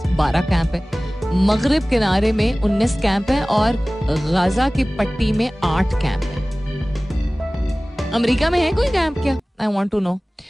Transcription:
<<
  \new Staff \with { instrumentName = "Steel pan" } { \time 4/4 \key d \major \tempo 4 = 102 r8 d''16 r8. b'8 a'8. r4 r16 | r8 e''16 r8. cis''8 b'16 r16 a'16 r8. b'16 r16 | r8 b'16 r8. a'8 b'8. r4 r16 | r8 e''16 r8. d''8 b'16 r16 a'16 r8. a'16 r16 | }
  \new Staff \with { instrumentName = "String section" } { \time 4/4 \key d \major <b fis' a' d''>1 | <a cis'' e''>1 | <g g' b' d''>1 | <e d' e' fis'>1 | }
  \new Staff \with { instrumentName = "Tonewheel organ" } { \time 4/4 \key d \major <d b a'>8. <d b a'>16 r8 <d b a'>16 r8. <d b a'>16 r8 <d b a'>16 r8 | <e cis' a'>16 r8 <e cis' a'>16 r8 <e cis' a'>16 r16 <e cis' a'>16 r8 <e cis' a'>16 r8 <e cis' a'>16 r16 | <d b g'>8. <d b g'>16 r8 <d b g'>16 r8. <d b g'>16 r8 <d b g'>16 r8 | <e d' fis'>16 r8 <e d' fis'>16 r8 <e d' fis'>16 r16 <e d' fis'>16 r8 <e d' fis'>16 r8 <e d' fis'>16 r16 | }
  \new Staff \with { instrumentName = "808-style bass" } { \clef bass \time 4/4 \key d \major b,,8. b,,8 r16 a,,16 r16 b,,8. a,,8. b,,8 | a,,8. a,,8 r16 g,,16 r16 a,,8. g,,8. a,,8 | g,,8. g,,8 r16 fis,,16 r16 g,,8. fis,,8. g,,8 | d,8. d,8 r16 cis,16 r16 d,8. cis,8. d,8 | }
  \new DrumStaff \with { instrumentName = "Drums" } \drummode { \time 4/4 <hh bd>8. bd16 hh8 <bd sn>8 hh8 sn8 hh8. sn16 | <hh bd>8. bd16 hh8 sn8 <hh bd>8 sn16 bd16 <hh sn>4 | <hh bd>8. bd16 hh8 <bd sn>16 bd16 hh8 sn16 ss16 hh8. sn16 | <hh bd>8. bd16 hh8 sn8 <hh bd>8 sn16 bd16 <hh sn>4 | }
>>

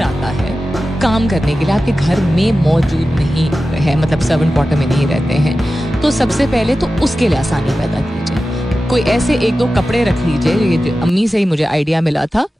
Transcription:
<<
  \new Staff \with { instrumentName = "Distorted electric guitar" } { \clef bass \time 4/4 \key a \major \tempo 4 = 87 <fis, cis fis>2 <fis, cis fis>2 | <e, b, e>2 <e, b, e>2 | <a, e a>2 <a, e a>2 | <b, fis b>2 <b, fis b>2 | }
  \new Staff \with { instrumentName = "Picked electric bass" } { \clef bass \time 4/4 \key a \major fis,,8 fis,,8 fis,,8 fis,,8 cis,8 fis,,8 fis,,8 cis,8 | e,,4 e,,8 e,,8 e,,8 e,,8 cis,4 | a,,8 a,,8 a,,8 a,,8 e,8 a,,8 a,,8 e,8 | b,,4 b,,8 b,,8 b,,8 b,,8 a,,4 | }
  \new DrumStaff \with { instrumentName = "Drums" } \drummode { \time 4/4 <hho bd>8 bd8 <hho sn>4 <hho bd>8 bd16 sn16 <hho sn>4 | <hho bd>8 bd8 <hho sn>4 <hho bd>8 bd16 sn16 <hho sn>4 | <hho bd>8 bd8 <hho sn>4 <hho bd>8 bd16 sn16 <hho sn>4 | <hho bd>8 bd8 <hho sn>4 <hho bd>8 bd8 <hho sn>4 | }
>>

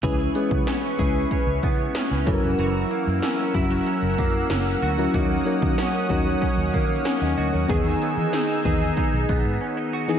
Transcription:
<<
  \new Staff \with { instrumentName = "Analog synth pad" } { \time 4/4 \key cis \dorian \tempo 4 = 94 << { <b' cis'''>2.~ <b' cis'''>8 <ais' e'''>8~ | <ais' e'''>1 | <cis'' dis'''>1 | <dis' e'''>1 | } \\ { e''2.~ e''8 fis''8~ | fis''1~ | fis''1 | gis''1 | } >> }
  \new Staff \with { instrumentName = "FM electric piano" } { \time 4/4 \key cis \dorian << { r1 | r1 | r2. gis''16 <dis'' fis''>16 dis''16 <ais' cis''>16~ | <ais' cis''>16 r2. r8. | } \\ { <gis cis' e' b'>16 r16 <gis cis' e' b'>8. r16 <gis cis' e' b'>4~ <gis cis' e' b'>16 r8. <fis cis' e' a' ais'>8~ | <fis cis' e' a' ais'>4 r8 <fis cis' e' ais'>4~ <fis cis' e' ais'>16 r4 <fis cis' e' ais'>16 | <fis cis' dis' ais'>16 r16 <fis cis' dis' ais'>8. r16 <fis cis' dis' ais'>4~ <fis cis' dis' ais'>16 r4 r16 | <dis b dis' gis'>4 r8 <dis b dis' gis'>4~ <dis b dis' gis'>16 r4 <e b dis' gis'>16 | } >> }
  \new Staff \with { instrumentName = "Clean electric guitar" } { \time 4/4 \key cis \dorian <e gis'>8 b8 cis'8 gis'8 cis'8 b8 cis'8 e8 | <e fis'>8 ais8 cis'8 e'16 fis'16 cis'8 ais8 cis'8 fis'8 | <ais fis'>8 ais8 cis'8 fis'8 cis'8 ais8 cis'8 fis'8 | <dis gis'>8 b8 dis'8 gis'8 dis'8 b8 cis'16 dis'16 fis'16 gis'16 | }
  \new Staff \with { instrumentName = "Fingered electric bass" } { \clef bass \time 4/4 \key cis \dorian cis,8 r16 cis16 r8 cis,8 r16 cis,16 cis8 r16 cis,16 fis,,16 eis,,16 | fis,,8 r16 fis,16 r8 fis,,8 r16 fis,,16 fis,8 fis,,8 d,8 | dis,8 r16 dis16 r8 dis,8 r16 dis,16 dis8 r16 dis,16 d,16 dis,16 | e,8 r16 e16 r8 e,8 r16 b,,16 b,,16 gis,16 r4 | }
  \new DrumStaff \with { instrumentName = "Drums" } \drummode { \time 4/4 <hh bd>8 hh16 bd16 <hh sn>8 <hh bd>8 <hh bd>8 <hh bd>8 <hh sn>8 <hh bd>8 | hh8 hh8 <hh sn>8 <hh bd>8 hh8 <hh bd>8 <hh sn>8 hh8 | <hh bd>8 hh16 bd16 <hh sn>8 <hh bd>8 <hh bd>8 <hh bd>8 <hh sn>8 hh8 | <hh bd>8 hh8 <hh sn>8 <hh bd>8 <hh bd>8 <hh bd>8 r4 | }
>>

